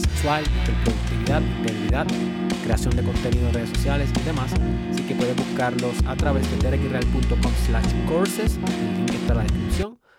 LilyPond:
<<
  \new Staff \with { instrumentName = "Reed electric piano" } { \time 4/4 \key ees \minor \tempo 4 = 73 r4. <ges bes ees' f'>4 <ges bes ees' f'>4.~ | <ges bes ees' f'>4. <ges bes ees' f'>2 <ges bes ees' aes'>8 | r4. <ges bes ees' f'>4 <ges bes ees' f'>4. | }
  \new Staff \with { instrumentName = "Synth texture" } { \clef bass \time 4/4 \key ees \minor ges1~ | ges1~ | ges1 | }
  \new Staff \with { instrumentName = "Upright bass" } { \clef bass \time 4/4 \key ees \minor ees,16 r16 bes,,4 bes,,16 r4. bes,,16 ges,16 ees,16 | ees,16 r16 bes,,4 bes,,16 r4. r16 ees,8 | ees,16 r16 bes,,4 bes,,16 r4. bes,,16 ges,16 ees,16 | }
  \new DrumStaff \with { instrumentName = "Drums" } \drummode { \time 4/4 <cymc bd cymr>8 cymr16 cymr16 <cymr sn>16 cymr16 cymr8 cymr16 bd16 <cymr sn>8 <cymr sn>16 bd16 <bd cymr>16 sn16 | <bd cymr>16 cymr16 cymr8 <cymr sn>16 cymr16 <bd cymr>8 cymr16 sn16 <cymr sn>16 cymr16 cymr16 bd16 <bd cymr>16 sn16 | <bd cymr>8 cymr16 cymr16 <cymr sn>16 cymr16 cymr8 cymr16 bd16 <cymr sn>8 <cymr sn>16 bd16 <bd cymr>16 sn16 | }
>>